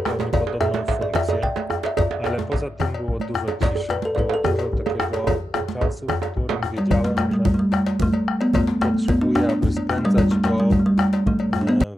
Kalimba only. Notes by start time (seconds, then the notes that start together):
Already playing: B4
0.33 D5
0.61 E5
0.89 E5
1.02 D5
1.16 E5
1.30 D5
1.43 G5
1.86 E5
1.99 D5
3.64 D5
3.91 B4
4.05 A4
4.15 D5
4.19 B4
4.34 A4
4.46 G4
6.78 G3
7.05 A3
7.19 A3
7.33 G3
7.54 A3
7.59 G3
8.02 A3
8.41 B3
8.54 A3
8.81 A3
9.09 B3
9.21 D4
9.35 D4
9.98 A3
10.05 G3
10.31 A3
10.45 A3
10.60 G3
10.79 A3
10.86 G3
11.27 A3
11.61 D4
11.69 B3